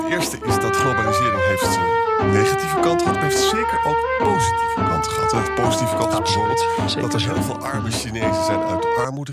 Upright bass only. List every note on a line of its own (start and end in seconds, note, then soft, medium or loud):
0.00 0.45 D2 medium
0.48 1.59 F2 loud
1.63 2.18 F2 medium
2.21 3.02 D2 medium
3.06 4.17 D2 loud
4.21 4.75 D2 medium
4.78 5.60 D2 medium
5.64 6.75 F2 loud
6.78 7.33 F2 medium
7.35 8.18 D2 medium
8.22 9.05 D2 medium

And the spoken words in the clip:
Het eerste is dat globalisering heeft uh, negatieve kant gehad, maar heeft zeker ook positieve kant gehad. Het positieve kant is bijvoorbeeld dat er heel veel arme Chinezen zijn uit de armoede